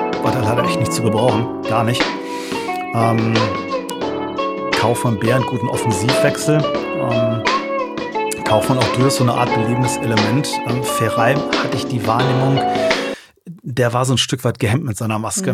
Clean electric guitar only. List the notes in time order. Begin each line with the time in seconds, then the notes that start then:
Already playing: A4
0.58 D5
0.64 C#5
1.18 B4
1.31 A#4
1.65 C#5
2.00 B4
2.55 A#4
2.68 F#4
3.02 G4
3.35 C#5
3.79 B4
3.91 B4
4.03 A4
4.38 C#5
4.72 B4
5.27 C#5
5.41 B4
5.75 A4
6.09 E5
6.64 D5
6.77 C#5
7.11 E5
7.45 C#5
8.01 B4
8.15 A4
8.50 E5
8.83 C#5
9.26 B4
9.37 B4
9.51 A4
9.85 A4
10.20 B4
10.53 A4
10.88 D5
12.57 F#5
12.78 E5
12.91 C#5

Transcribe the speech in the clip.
war der leider mhm. echt nicht zu mhm. gebrauchen. Gar nicht. Ähm, Kaufmann Bär einen guten Offensivwechsel. Ähm, Kaufmann auch durchaus so eine Art belebendes Element. Ähm, Ferrei hatte ich die Wahrnehmung, der war so ein Stück weit gehemmt mit seiner Maske.